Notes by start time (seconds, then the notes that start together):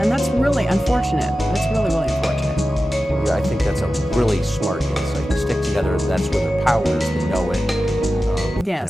Already playing: D#2 D#3 F#3 C#4 C#5 F5 D#6
0.03 open hi-hat, shaker
0.18 C#4 F4 F#4 C5, open hi-hat, shaker
0.36 A#1 C#4 F4 F#4 A#4
0.53 shaker
0.71 open hi-hat, high conga, shaker
0.86 C#2 C#3 E3 B3 D#4 E4 G#4 B4 C#5 F#5, kick, open hi-hat, shaker
1.21 low conga, shaker
1.38 G#1 D#4 E4 G#4 B4, open hi-hat, shaker
1.55 E5, open hi-hat, shaker
1.75 shaker
1.88 C#4 E4 G#4 C#5, kick, shaker
2.07 C#2, open hi-hat, shaker
2.24 D#5, cross-stick, open hi-hat, shaker
2.42 open hi-hat, low conga, shaker
2.57 C#2 D#4 E4 G#4 C#5, high conga, shaker
2.76 kick, open hi-hat, shaker
2.92 C#5, open hi-hat, shaker
3.09 C#2 D#4 E4 G#4 A#4
3.26 shaker
3.44 open hi-hat, high conga, shaker
3.58 C#2 D#4 E4 G#4 B4, kick, open hi-hat, shaker
3.78 mid tom
3.94 low conga, shaker
4.11 G#1 D#4 E4 G#4 B4, open hi-hat, shaker
4.28 open hi-hat, shaker
4.48 shaker
4.60 D#4 E4 G#4 C#5, shaker
4.80 C#2, open hi-hat, shaker
4.96 cross-stick, open hi-hat, shaker
5.15 open hi-hat, low conga, shaker
5.29 C#2 D#4 E4 G#4 C#5, kick, high conga, shaker
5.49 open hi-hat, shaker
5.65 open hi-hat, shaker
5.82 C#2 D#4 E4 G#4 A#4
5.99 shaker
6.17 open hi-hat, high conga, shaker
6.31 G#1 F#3 G#3 B3 D#4 F#4 A#4 C#5 A#5, kick, open hi-hat, shaker
6.67 low conga, shaker
6.84 D#2 B3 D#4 F#4 A#4, open hi-hat, shaker
7.01 B4, open hi-hat, shaker
7.20 shaker
7.34 B3 D#4 F#4 B4, kick, shaker
7.53 G#1, open hi-hat, shaker
7.69 A#4, cross-stick, open hi-hat, shaker
7.88 open hi-hat, low conga, shaker
8.02 G#1 B3 D#4 F#4 A#4, high conga, shaker
8.22 kick, open hi-hat, shaker
8.37 B4, open hi-hat, shaker
8.55 G#1 B3 D#4 F#4 G#4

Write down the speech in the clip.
and that's really unfortunate. That's really, really unfortunate. Yeah, I think that's a really smart insight. They stick together. That's where their power is. They know it. Um, And